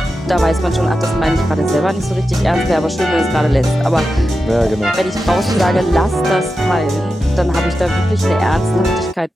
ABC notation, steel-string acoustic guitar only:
X:1
M:4/4
L:1/8
Q:"Swing" 1/4=184
K:D
V:1 name="Steel-string acoustic guitar"
[D,F,CE] z [D,F,CE] z [D,F,CE] z [D,F,CE] z | [F,,E,A,=C] z [F,,E,A,C] z [B,,A,^DG] z [B,,A,DG] z | [E,A,DG] z [E,A,DG] z [E,A,DG] z [E,A,DG] z | [=C,_B,_EG] z [C,B,EG] z [=F,A,EG] z [F,A,EG] z |
[G,B,EA] z [G,B,EA] z [G,B,EA] z [G,B,EA] z | [^G,,F,B,D] z [G,,F,B,D] z [C,^E,B,D] z [C,E,B,D] z | [F,,E,A,C] z [F,,E,A,C] z [F,,E,A,C] z [F,,E,A,C] z |]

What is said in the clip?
da weiß man schon, ach, das meine ich gerade selber nicht so richtig mhm. ernst, wäre aber schön, wenn es gerade lässt. Aber ja, genau. äh, wenn ich draußen sage, lass das fallen, dann habe ich da wirklich eine Ernsthaftigkeit